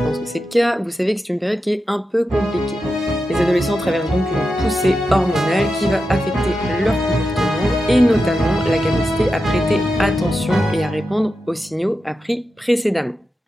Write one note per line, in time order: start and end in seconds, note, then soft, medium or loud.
0.00 0.20 D#3 loud
0.00 0.19 G#3 loud
0.00 0.20 G#3 loud
0.00 0.24 B3 loud
0.00 0.24 D#4 loud
0.00 0.20 G#4 loud
0.00 0.24 G#4 medium
0.00 0.24 B4 loud
0.00 0.24 B4 medium
0.00 0.24 D#5 medium
0.00 0.19 G#5 medium
2.31 2.40 C#2 medium
2.31 2.39 C#3 medium
2.31 2.49 E3 medium
2.31 6.31 G#3 medium
2.31 2.49 G#3 medium
2.31 2.79 G#3 loud
2.31 6.31 G#4 medium
2.31 2.79 G#4 loud
2.31 2.50 G#4 medium
2.31 2.40 G#4 medium
2.31 2.80 G#4 medium
2.31 6.31 C#5 medium
2.31 2.40 C#5 medium
2.31 6.31 G#5 medium
2.56 2.65 C#2 medium
2.56 2.64 C#3 medium
2.56 2.65 G#4 medium
2.56 2.65 C#5 medium
2.82 2.91 C#2 medium
2.82 2.90 C#3 medium
2.82 3.32 D#4 loud
2.82 2.91 G#4 medium
2.82 2.91 C#5 medium
2.82 3.33 D#5 loud
3.07 3.16 C#2 medium
3.07 3.15 C#3 medium
3.07 3.15 G#4 medium
3.07 3.16 C#5 medium
3.32 3.42 C#2 medium
3.32 3.40 C#3 medium
3.32 3.51 E3 medium
3.32 3.51 G#3 medium
3.32 4.09 E4 loud
3.32 3.51 G#4 medium
3.32 3.41 G#4 medium
3.32 3.41 C#5 medium
3.32 4.07 E5 medium
3.32 4.07 E5 loud
3.58 3.67 C#2 medium
3.58 3.66 C#3 medium
3.58 3.66 G#4 medium
3.58 3.67 C#5 medium
3.83 3.91 C#2 medium
3.83 3.91 C#3 medium
3.83 3.92 G#4 medium
3.83 3.92 C#5 medium
4.08 4.16 C#2 medium
4.08 4.17 C#3 medium
4.08 5.35 F#4 loud
4.08 4.18 G#4 medium
4.08 4.18 C#5 medium
4.08 5.34 F#5 loud
4.08 5.32 F#5 loud
4.33 4.42 C#2 medium
4.33 4.41 C#3 medium
4.33 4.51 E3 medium
4.33 4.51 G#3 medium
4.33 4.42 G#4 medium
4.33 4.52 G#4 medium
4.33 4.42 C#5 medium
4.58 4.68 C#2 medium
4.58 4.66 C#3 medium
4.58 4.68 G#4 medium
4.58 4.68 C#5 medium
4.83 4.93 C#2 medium
4.83 4.91 C#3 medium
4.83 4.92 G#4 medium
4.83 4.92 C#5 medium
5.09 5.18 C#2 medium
5.09 5.17 C#3 medium
5.09 5.17 G#4 medium
5.09 5.17 C#5 medium
5.32 5.43 C#2 medium
5.32 5.42 C#3 medium
5.32 5.51 E3 medium
5.32 5.51 G#3 loud
5.32 6.07 E4 loud
5.32 5.42 G#4 medium
5.32 5.52 G#4 loud
5.32 5.42 C#5 medium
5.32 6.09 E5 loud
5.32 6.10 E5 loud
5.58 5.67 C#2 medium
5.58 5.66 C#3 loud
5.58 5.67 G#4 medium
5.58 5.67 C#5 medium
5.84 5.92 C#2 medium
5.84 5.92 C#3 medium
5.84 5.93 G#4 medium
5.84 5.92 C#5 medium
6.08 6.18 C#2 medium
6.08 6.18 C#3 medium
6.08 6.34 C#4 loud
6.08 6.18 G#4 medium
6.08 6.34 C#5 loud
6.08 6.18 C#5 medium
6.33 6.43 B1 loud
6.33 6.41 G#2 soft
6.33 6.42 B2 loud
6.33 6.52 D#3 medium
6.33 6.84 G#3 loud
6.33 6.52 G#3 loud
6.33 10.20 G#3 loud
6.33 6.84 G#4 loud
6.33 6.53 G#4 medium
6.33 10.19 G#4 loud
6.33 6.86 G#4 loud
6.33 6.44 G#4 medium
6.33 10.23 B4 loud
6.33 6.43 D#5 medium
6.33 10.24 G#5 loud
6.42 6.49 G#2 soft
6.50 6.56 G#2 soft
6.57 6.69 B1 loud
6.57 6.63 G#2 soft
6.57 6.68 B2 medium
6.57 6.68 G#4 medium
6.57 6.68 D#5 medium
6.65 6.71 G#2 soft
6.72 6.79 G#2 soft
6.80 6.86 G#2 soft
6.80 7.34 D#4 loud
6.85 6.94 B1 loud
6.85 6.94 G#2 medium
6.85 6.94 B2 loud
6.85 6.94 G#4 medium
6.85 7.34 D#5 loud
6.85 6.93 D#5 medium
6.85 7.35 D#5 loud
6.95 7.01 G#2 soft
7.02 7.08 G#2 soft
7.10 7.20 B1 medium
7.10 7.16 G#2 soft
7.10 7.21 B2 loud
7.10 7.19 G#4 medium
7.10 7.19 D#5 medium
7.17 7.23 G#2 medium
7.25 7.31 G#2 medium
7.32 7.39 G#2 soft
7.32 8.11 D#4 loud
7.32 7.44 G#4 medium
7.32 8.11 D#5 loud
7.32 8.12 D#5 loud
7.32 7.44 D#5 medium
7.37 7.45 B1 loud
7.37 7.46 G#2 medium
7.37 7.45 B2 medium
7.37 7.55 D#3 medium
7.37 7.55 G#3 loud
7.37 7.54 G#4 loud
7.47 7.54 G#2 medium
7.55 7.61 G#2 medium
7.62 7.71 B1 loud
7.62 7.69 G#2 medium
7.62 7.71 B2 loud
7.62 7.70 G#4 medium
7.62 7.70 D#5 medium
7.70 7.76 G#2 medium
7.78 7.85 G#2 medium
7.86 7.96 B1 medium
7.86 7.92 G#2 medium
7.86 7.96 B2 medium
7.86 7.96 G#4 medium
7.86 7.96 D#5 medium
7.93 8.00 G#2 medium
8.01 8.06 G#2 medium
8.08 8.15 G#2 medium
8.13 8.22 B1 loud
8.13 8.22 G#2 medium
8.13 8.22 B2 medium
8.13 9.26 E4 loud
8.13 8.23 G#4 medium
8.13 8.23 D#5 medium
8.13 9.41 E5 loud
8.13 9.44 E5 loud
8.23 8.30 G#2 medium
8.31 8.37 G#2 medium
8.38 8.47 B1 loud
8.38 8.44 G#2 medium
8.38 8.48 B2 loud
8.38 8.58 D#3 loud
8.38 8.58 G#3 loud
8.38 8.57 G#4 medium
8.38 8.48 G#4 medium
8.38 8.48 D#5 medium
8.46 8.53 G#2 medium
8.54 8.60 G#2 medium
8.62 8.67 G#2 medium
8.66 8.74 B1 loud
8.66 8.75 G#2 medium
8.66 8.74 B2 medium
8.66 8.74 G#4 medium
8.66 8.74 D#5 medium
8.77 8.83 G#2 medium
8.84 8.90 G#2 medium
8.91 8.99 B1 loud
8.91 8.97 G#2 medium
8.91 9.00 B2 medium
8.91 9.00 G#4 medium
8.91 9.01 D#5 medium
8.98 9.06 G#2 loud
9.07 9.14 G#2 medium
9.15 9.26 B1 medium
9.15 9.22 G#2 medium
9.15 9.26 B2 medium
9.20 9.30 G#2 medium
9.20 9.28 G#4 medium
9.20 9.28 D#5 medium
9.31 9.37 G#2 medium
9.38 9.46 G#2 medium
9.43 9.53 B1 medium
9.43 9.53 G#2 medium
9.43 9.53 B2 medium
9.43 9.63 D#3 medium
9.43 9.63 G#3 medium
9.43 10.22 D#4 loud
9.43 9.62 G#4 medium
9.43 9.53 G#4 medium
9.43 10.21 D#5 loud
9.43 10.22 D#5 loud
9.43 9.53 D#5 medium
9.54 9.60 G#2 loud
9.61 9.69 G#2 loud
9.70 9.79 B1 medium
9.70 9.77 G#2 loud
9.70 9.79 B2 medium
9.70 9.79 G#4 medium
9.70 9.79 D#5 medium
9.78 9.84 G#2 loud
9.85 9.92 G#2 loud
9.93 10.05 B1 medium
9.93 10.00 G#2 loud
9.97 10.08 G#2 loud
9.97 10.05 B2 medium
9.97 10.06 G#4 medium
9.97 10.06 D#5 medium
10.09 10.16 G#2 loud
10.17 10.24 G#2 loud
10.22 10.32 B1 medium
10.22 10.31 G#2 loud
10.22 10.32 B2 medium
10.22 10.50 B3 loud
10.22 10.33 G#4 medium
10.22 10.50 B4 medium
10.22 10.32 D#5 medium
10.32 10.39 G#2 loud
10.40 10.48 G#2 loud
10.49 10.80 G#1 loud
10.49 10.75 G#2 loud
10.49 10.80 G#2 medium
10.49 10.73 D#3 medium
10.49 10.73 F#3 loud
10.49 10.72 G#3 loud
10.49 10.80 F#4 medium
10.49 10.72 G#4 medium
10.49 10.72 B4 medium
10.49 10.73 B4 medium
10.49 10.80 B4 medium
10.49 10.72 F#5 medium
10.49 10.80 G#5 medium
10.49 10.80 G#5 loud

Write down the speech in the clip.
pense que c'est le cas, vous savez que c'est une période qui est un peu compliquée. Les adolescents traversent donc une poussée hormonale qui va affecter leur comportement et notamment la capacité à prêter attention et à répondre aux signaux appris précédemment.